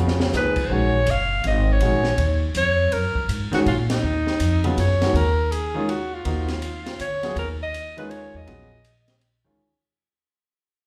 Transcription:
Already playing: F2 C#3 B3 F4 F#4
0.08 snare
0.20 snare
0.32 C#2 F3 A#3 D#4 G#4, snare, hi-hat pedal
0.37 B4
0.56 kick, crash
0.67 A#1 D#3 G#3 C#4 C5
0.71 F#4 C#5
1.06 F#1, hi-hat pedal, ride
1.11 F5
1.44 G#1 D#5, ride
1.72 C#5
1.80 A#1 D#3 G#3 C#4 F#4, ride
2.04 snare
2.18 D#2, ride
2.55 F2 C#5, hi-hat pedal, ride
2.92 F#2 A#4, ride
3.15 muted upright bass stroke, kick
3.29 G#2, hi-hat pedal, ride
3.52 D#3 G#3 C#4 F#4, muted upright bass stroke, snare, ride
3.66 A#2 F4, ride
3.90 D#4, snare, ride
4.03 D#2
4.27 snare
4.40 F2, hi-hat pedal, ride
4.64 C#3 F#3 B3 F4, ride
4.77 F#2 C#5, hi-hat pedal, ride
5.01 D#3 G#3 C#4 F#4, snare, ride
5.14 D#2 A#4, ride
5.52 G#4, hi-hat pedal, ride
5.74 D#3 G#3 C#4 F4
5.89 F#4, ride
6.14 F4
6.25 D#2 F3 A#3 D#4 F#4, ride
6.48 snare, ride
6.62 hi-hat pedal, ride
6.86 snare, ride
6.99 D2 C#5, hi-hat pedal, ride
7.23 F#3 B3 F4 G#4, snare, ride
7.36 D#2 A#4, ride
7.63 D#5
7.74 hi-hat pedal, ride
7.97 D#3 G#3 C#4 F4 B4, ride
8.11 C#5, ride
8.34 E2 D#5
8.46 A#1 F#3 B3 F4 G#4, ride
8.84 hi-hat pedal, ride
9.08 snare, ride
9.21 ride
9.44 D#3 G#3 C#4 F4

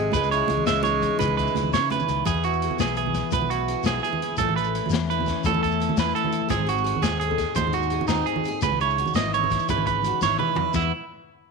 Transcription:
Already playing: G#1 C3 G#3 C4 G#4
0.06 low conga
0.12 C#2 C#3 G#3 B4, kick, closed hi-hat, high conga, low conga, shekere
0.23 shekere
0.30 E4 C#5, closed hi-hat, low conga
0.48 C#2, closed hi-hat, high conga
0.57 low conga
0.66 C#2 E3 E5, snare, closed hi-hat, shekere
0.76 shekere
0.83 D#4 C#5, closed hi-hat, high conga, shekere
1.02 kick, closed hi-hat, shekere
1.11 low conga
1.19 C#2 C#3 B4, kick, closed hi-hat, high conga, shekere
1.28 low conga
1.37 E4 B4, kick, closed hi-hat, low conga
1.47 shekere
1.55 C#2 E4, closed hi-hat, high conga, low conga, shekere
1.63 low conga
1.73 C#3 C#5, muted steel-string acoustic guitar stroke, snare, closed hi-hat, low conga, shekere
1.90 C#3 B4, closed hi-hat, high conga
1.99 low conga, shekere
2.08 C#2 D#3, closed hi-hat, low conga, shekere
2.26 E2 B3 G#4, kick, closed hi-hat, high conga, shekere
2.34 low conga
2.43 E4 F#4, closed hi-hat
2.53 shekere
2.62 G#4, closed hi-hat
2.71 low conga
2.79 B1 E3 E4 G#4, snare, closed hi-hat, high conga, low conga, shekere
2.97 G#4, muted steel-string acoustic guitar stroke, closed hi-hat
3.06 low conga
3.14 E4, kick, snare, closed hi-hat, shekere
3.32 B1 B4, muted steel-string acoustic guitar stroke, kick, closed hi-hat, high conga, shekere
3.36 B3
3.41 low conga
3.50 E4 F#4, closed hi-hat
3.68 G#4, closed hi-hat, low conga
3.84 B1 E3 E4 G#4, snare, closed hi-hat, high conga, low conga, shekere
4.03 G#4, closed hi-hat
4.13 low conga
4.22 E4, closed hi-hat
4.32 low conga
4.37 A1 A3 A4, muted steel-string acoustic guitar stroke, kick, closed hi-hat, high conga, shekere
4.49 low conga
4.56 C#4 B4, closed hi-hat, low conga
4.64 low conga, shekere
4.75 E4, closed hi-hat
4.86 low conga, shekere
4.91 E2 E3 C#4, snare, closed hi-hat, high conga, low conga
5.10 E4 B4, closed hi-hat
5.20 low conga
5.26 C#4, kick, snare, closed hi-hat, shekere
5.44 E2 A2 A3 A4, kick, closed hi-hat, high conga, shekere
5.54 low conga
5.63 C#4 A4, kick, closed hi-hat
5.71 shekere
5.80 E4, closed hi-hat, low conga
5.89 low conga
5.97 E2 E3 C#4 B4, snare, closed hi-hat, high conga, low conga, shekere
6.15 E4 A4, closed hi-hat
6.24 low conga
6.32 muted steel-string acoustic guitar stroke, closed hi-hat, shekere
6.42 low conga
6.49 G#1 G#2 C4 D#4 G#4, kick, closed hi-hat, high conga, shekere
6.59 low conga
6.66 F#4 G#4, closed hi-hat
6.77 low conga, shekere
6.84 G#4, closed hi-hat
6.96 low conga
7.02 D#2 C4 G#4, snare, closed hi-hat, high conga, low conga, shekere
7.20 G#4 A4, closed hi-hat
7.31 low conga
7.38 G#4, kick, snare, closed hi-hat, shekere
7.55 D#2 G#2 D#4 C5, kick, closed hi-hat, high conga, shekere
7.67 low conga
7.73 F#4 G#4, closed hi-hat
7.82 shekere
7.90 G#4, closed hi-hat, low conga
8.01 low conga
8.08 D#2 C4 D#4 G#4, snare, closed hi-hat, high conga, low conga, shekere
8.26 G#4, closed hi-hat
8.36 low conga
8.44 closed hi-hat, shekere
8.48 G#4
8.54 low conga
8.61 C#2 C#3 D#4 B4, kick, closed hi-hat, high conga, shekere
8.72 low conga
8.81 E4 C#5, closed hi-hat
8.90 shekere
8.98 F#4, closed hi-hat, low conga
9.06 low conga, shekere
9.14 G#1 E3 E4 D#5, snare, closed hi-hat, high conga, shekere
9.26 low conga
9.33 E4 C#5, closed hi-hat, low conga, shekere
9.44 low conga
9.50 E4, kick, snare, closed hi-hat, low conga, shekere
9.59 low conga, shekere
9.69 G#1 C#3 D#4 B4, kick, closed hi-hat, high conga, low conga, shekere
9.78 low conga
9.86 B4, kick, closed hi-hat, low conga, shekere
10.03 F#4, closed hi-hat, high conga, shekere
10.21 G#1 E3 E4 C#5, snare, high conga, shekere
10.39 E4 B4, mid tom, low conga
10.55 E4, floor tom, low conga
10.74 E2 E3 B3 E4, muted steel-string acoustic guitar stroke, kick, crash, high conga, shekere

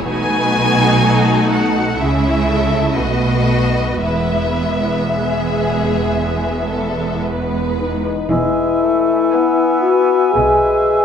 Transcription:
0.08 B1 B2 A3 D#4 F#4 B4 G#5
1.02 A4
1.51 F#5
1.97 C#2 C#3 G#3 E4 G#4 E5
2.49 A4
2.96 B1 B2 A3 B3 F#4 B4 D#5
4.01 E1 E2 G#3 B3 E4 B4 E5
5.11 G#4
6.69 B3 A4
7.23 B4
7.79 D#4
8.29 E1 E2 G#3 E4 B4 E5 G#5
8.83 A3
9.34 B3 B4 G#5
9.82 F#4
10.33 B1 B2 G#4
10.37 G#3

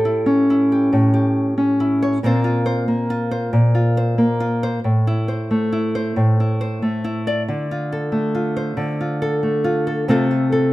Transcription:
Already playing: A2 G4 A4
0.05 E4
0.26 C#4
0.50 E4
0.72 G4
0.93 A2
1.14 G4
1.58 C#4
1.80 E4
2.02 C#5
2.23 A#2 A#3 C4 F4 C5
2.44 F4
2.66 C5
2.88 A#3
3.10 F4
3.31 C5
3.53 A#2
3.75 F4
3.97 C5
4.18 A#3
4.40 F4
4.63 C5
4.84 A2
5.07 E4
5.28 C5
5.51 A3
5.73 E4
5.95 C5
6.16 A2
6.40 E4
6.61 C5
6.82 A3
7.04 E4
7.27 D5
7.48 D3
7.71 F4
7.92 A4
8.12 A3
8.35 F4
8.57 C5
8.77 D3
9.01 F4
9.22 A4
9.43 A3
9.64 F4
9.87 A4
10.08 C3 A3 C4 F4 A4
10.31 F4
10.52 A4

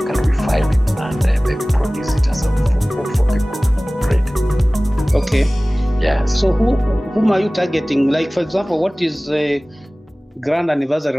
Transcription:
Already playing: D#3 G#3 B3 F#4
0.00 F#4, cabasa
0.14 G#1 F#4, high conga, low conga, cabasa
0.24 kick, cabasa
0.38 G#3, high conga, cabasa
0.48 G#1, cabasa
0.62 D#4, high conga, cabasa
0.72 kick, low conga, cabasa
0.87 G#2 F#3, cabasa
0.97 D#3, cabasa
1.11 high conga, low conga, cabasa
1.21 G#1 F#3, kick, cabasa
1.36 cabasa
1.45 F#4, high conga, cabasa
1.60 F#4, cabasa
1.69 G#1 B4, kick, low conga, cabasa
1.84 G#3, cabasa
1.94 cabasa
2.08 G#1 D#4, high conga, low conga, cabasa
2.18 kick, cabasa
2.32 F#3, high conga, cabasa
2.42 G#1 D#3, cabasa
2.57 high conga, cabasa
2.66 F#3, kick, cabasa
2.80 G#2, high conga, low conga, cabasa
2.90 F#4, high conga, cabasa
3.05 F#4, cabasa
3.14 G#1, kick, cabasa
3.29 G#3, cabasa
3.39 cabasa
3.53 D#4, cabasa
3.62 G#1, kick, low conga, cabasa
3.77 F#3, cabasa
3.87 D#3, cabasa
4.01 G#1, high conga, low conga, cabasa
4.11 F#3, kick, cabasa
4.26 high conga, cabasa
4.35 G#1 F#4, cabasa
4.50 F#4, high conga, cabasa
4.59 kick, low conga, cabasa
4.74 G#1 G#3, cabasa
4.85 cabasa
4.97 D#4, high conga, low conga, cabasa
5.08 G#2, kick, cabasa
5.22 F#3, cabasa
5.32 G#1 D#3 G#3 B3 F#4, kick, crash, high conga

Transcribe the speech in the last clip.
can refine it and uh, maybe produce it as a full book for people to read. Okay. Yes. So who whom are you targeting? Like for example, what is a grand anniversary